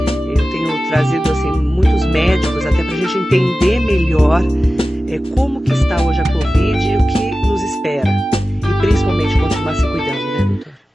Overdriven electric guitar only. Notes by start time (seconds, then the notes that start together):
Already playing: D5
0.39 C5
0.69 A4
0.97 G4
1.86 G5
2.02 E5
2.16 D5
2.31 C5
2.46 D5
2.61 C5
2.74 A4
2.91 G4
3.04 A4
3.33 C5
5.71 D5
5.99 G5
6.29 D5
6.45 E5
6.74 G5
7.32 A5
8.06 G5
8.64 G4
8.80 E4
8.94 G4
9.09 D5
9.24 A4
9.40 G4
9.54 A4
9.70 E5
9.83 D5
9.99 A4
10.13 B4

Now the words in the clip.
Eu tenho trazido assim muitos médicos até para a gente entender melhor é, como que está hoje a Covid e o que nos espera. E principalmente continuar se cuidando, né, doutor?